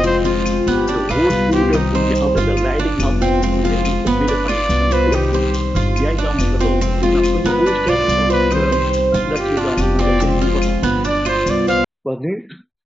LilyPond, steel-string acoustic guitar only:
\new Staff \with { instrumentName = "Steel-string acoustic guitar" } { \time 4/4 \key g \phrygian \tempo 4 = 142 <c f aes c' f'>8 <f aes c' f'>4. r4 <g b f'>8 <b f'>8 | <c ees g c' g'>8 <ees g c' g'>4. r4 <g b f'>8 <b f'>8 | <c f aes c' f'>8 <f aes c' f'>4. r4 <g b f'>8 <b f'>8 | <c ees g c' g'>8 <ees g c' g'>4. r4 <g b f'>8 <b f'>8 |
<c f aes c' f'>8 <f aes c' f'>4. r4 <g b f'>8 <b f'>8 | <c ees g c' g'>8 <ees g c' g'>4. r4 <g b f'>8 <b f'>8 | <c f aes c' f'>8 <f aes c' f'>4. r4 <g b f'>8 <b f'>8 | }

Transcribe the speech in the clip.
de woordvoerder, die altijd de leiding had in, in het midden van die, van die groep, jij zou me verloken. Nou, kun je voorstellen dat, uh, dat je dan, dat je denkt, wat, wat nu?